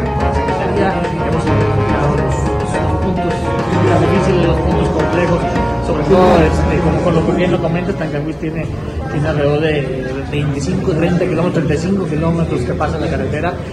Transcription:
Already playing: upright bass C#2, grand piano G#3 G#4 G#5
0.06 trombone G#4, high conga, low agogo, claves
0.20 trombone section F3, grand piano C#4 C#5 D#5, cowbell, high conga, low agogo
0.34 upright bass D#2, trombone section C#3, trombone A#4, cowbell, high conga
0.48 grand piano F#3 F#4 F#5, cowbell, high conga, low agogo, claves
0.63 grand piano A#3 A#4 D#5, high conga
0.76 upright bass A#1, trombone section D#3, cowbell, high conga, low agogo
0.90 trombone section D#3, grand piano F3 F4 F5, high conga, low agogo
1.04 cowbell, high conga, low agogo, claves
1.19 grand piano A#3 A#4 C#5, high conga, low agogo
1.32 trombone A#2, cowbell, high conga, low agogo
1.46 upright bass G#1, trombone C3, grand piano D#3 D#4 D#5, cowbell, high conga, low conga, low agogo, claves
1.61 cowbell, high conga, low conga, low agogo
1.75 trombone C3, grand piano G#3 G#4 C5, high conga
1.89 upright bass C#2, grand piano D#3 D#4 D#5, cowbell, high conga, low agogo, claves
2.03 trombone G#2, cowbell, low agogo
2.18 trombone A#2, grand piano D#3 D#4 D#5, cowbell, high conga
2.32 trombone G#2, high conga, low agogo, claves
2.46 grand piano G#3 G#4 C#5, cowbell, high conga, low agogo
2.60 upright bass D#2, cowbell
2.74 grand piano D#3 D#4 D#5, cowbell, high conga, low agogo, claves
2.89 grand piano F#3 F#4 A#4, high conga
3.02 upright bass A#1, cowbell, high conga, low timbale, low agogo
3.16 grand piano F3 F4 F5, high conga, low agogo
3.30 cowbell, high conga, low agogo, claves
3.45 grand piano A#3 A#4 C#5, high conga, low agogo
3.59 trombone A#2, cowbell, high conga, low agogo
3.72 upright bass G#1, trombone C3, grand piano D#3 D#4 D#5, cowbell, high conga, low conga, low agogo, claves
3.87 cowbell, high conga, low agogo
4.01 trombone C3, grand piano G#3 G#4 C5, high conga
4.14 upright bass C#2, grand piano D#3 D#4 D#5, cowbell, high conga, low timbale, low agogo, claves
4.29 trombone G#2, cowbell, high conga, low agogo
4.42 trombone A#2, grand piano D#3 D#4 D#5, cowbell, high conga, high timbale
4.57 trombone G#2, high conga, high timbale, low agogo, claves
4.71 grand piano G#3 G#4 C#5, cowbell, high conga, high timbale, low agogo
4.85 upright bass D#2, cowbell, high conga
4.99 grand piano D#3 D#4 D#5, cowbell, low conga, low agogo, claves
5.13 grand piano F#3 F#4 A#4, low conga
5.27 upright bass A#1, cowbell, low agogo
5.42 grand piano F3 F4 F5, low conga, low timbale, low agogo
5.55 upright bass A#1, trombone C#3, grand piano A#3 F4 A#4 C#5 F5 A#5, low bongo, low conga, low timbale, claves

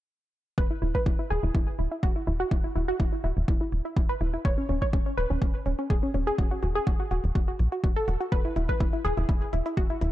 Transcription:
0.58 analog synth bass E1, synth pluck B4, kick
0.71 synth pluck E4, closed hi-hat
0.82 analog synth bass E1, synth pluck E4, closed hi-hat
0.95 synth pluck B4, kick, closed hi-hat
1.06 analog synth bass E1, synth pluck E4, kick
1.19 synth pluck E4, closed hi-hat
1.30 analog synth bass E1, synth pluck G#4, closed hi-hat
1.43 analog synth bass E1, synth pluck E4, closed hi-hat
1.55 analog synth bass E1, synth pluck E4, kick
1.67 closed hi-hat
1.79 analog synth bass E1, synth pluck E4, closed hi-hat
1.92 synth pluck E4, closed hi-hat
2.03 analog synth bass E1, synth pluck F#4, kick
2.16 synth pluck E4, closed hi-hat
2.27 analog synth bass E1, synth pluck E4, closed hi-hat
2.40 synth pluck F#4, closed hi-hat
2.51 analog synth bass E1, synth pluck E4, kick
2.64 synth pluck E4, closed hi-hat
2.76 analog synth bass E1, synth pluck E4, closed hi-hat
2.88 synth pluck F#4, closed hi-hat
3.00 analog synth bass E1, synth pluck E4, kick
3.13 synth pluck E4, closed hi-hat
3.24 analog synth bass E1, synth pluck E4, closed hi-hat
3.37 analog synth bass E1, closed hi-hat
3.48 analog synth bass E1, synth pluck E4, kick
3.61 synth pluck E4, closed hi-hat
3.72 analog synth bass E1, closed hi-hat
3.85 synth pluck E4, closed hi-hat
3.96 analog synth bass E1, synth pluck E4, kick, closed hi-hat
4.09 synth pluck B4, closed hi-hat
4.21 analog synth bass E1, synth pluck E4, closed hi-hat
4.34 synth pluck E4, closed hi-hat
4.45 analog synth bass E1, synth pluck C#5, kick
4.58 synth pluck C#4, closed hi-hat
4.69 analog synth bass E1, synth pluck C#4, closed hi-hat
4.82 synth pluck C#5, kick, closed hi-hat
4.93 analog synth bass E1, synth pluck C#4, kick, closed hi-hat
5.06 synth pluck C#4, closed hi-hat
5.17 analog synth bass E1, synth pluck B4, closed hi-hat
5.30 analog synth bass E1, synth pluck C#4, closed hi-hat
5.42 analog synth bass E1, synth pluck C#4, kick, closed hi-hat
5.54 closed hi-hat
5.66 analog synth bass E1, synth pluck C#4, closed hi-hat
5.79 synth pluck C#4, closed hi-hat
5.90 analog synth bass E1, synth pluck G#4, kick
6.03 synth pluck C#4, closed hi-hat
6.14 analog synth bass E1, synth pluck C#4, closed hi-hat
6.27 synth pluck G#4, closed hi-hat
6.38 analog synth bass E1, synth pluck F#4, kick, closed hi-hat
6.51 synth pluck F#4, closed hi-hat
6.63 analog synth bass E1, synth pluck F#4, closed hi-hat
6.75 synth pluck G#4, closed hi-hat
6.87 analog synth bass E1, synth pluck F#4, kick, closed hi-hat
7.00 synth pluck F#4, closed hi-hat
7.11 analog synth bass E1, synth pluck F#4, closed hi-hat
7.24 analog synth bass E1, closed hi-hat
7.35 analog synth bass E1, synth pluck F#4, kick, closed hi-hat
7.48 synth pluck F#4, closed hi-hat
7.59 analog synth bass B1, closed hi-hat
7.72 synth pluck F#4, closed hi-hat
7.84 analog synth bass E1, synth pluck F#4, kick, closed hi-hat
7.96 synth pluck A4, closed hi-hat
8.08 analog synth bass E1, synth pluck F#4, closed hi-hat
8.21 synth pluck F#4, closed hi-hat
8.32 analog synth bass E1, synth pluck B4, kick, closed hi-hat
8.45 synth pluck E4, closed hi-hat
8.56 analog synth bass E1, synth pluck E4, closed hi-hat
8.69 synth pluck B4, kick, closed hi-hat
8.80 analog synth bass E1, synth pluck E4, kick, closed hi-hat
8.93 synth pluck E4, closed hi-hat
9.05 analog synth bass E1, synth pluck G#4, closed hi-hat
9.17 analog synth bass E1, synth pluck E4, closed hi-hat
9.29 analog synth bass E1, synth pluck E4, kick, closed hi-hat
9.42 closed hi-hat
9.53 analog synth bass E1, synth pluck E4, closed hi-hat
9.66 synth pluck E4, closed hi-hat
9.77 analog synth bass E1, synth pluck F#4, kick, closed hi-hat
9.90 synth pluck E4, closed hi-hat
10.01 analog synth bass E1, synth pluck E4, closed hi-hat

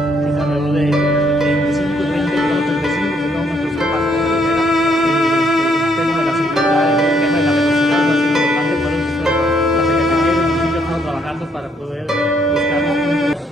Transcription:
Already playing: harp G2 D3 B3 E5 G5, vibraphone D5
0.39 harp D4 D5
0.90 viola D4, harp B4 D5
1.40 harp B4
2.27 harp B4
2.37 harp A4
2.84 harp B4
3.76 viola E4, harp A4
3.80 harp C5
6.53 viola D4, harp G4 D5
6.98 harp B4
7.92 harp A4
8.35 harp B4
9.25 viola E4, harp A4 C5
12.09 viola D4, harp B4 D5
12.56 harp B4

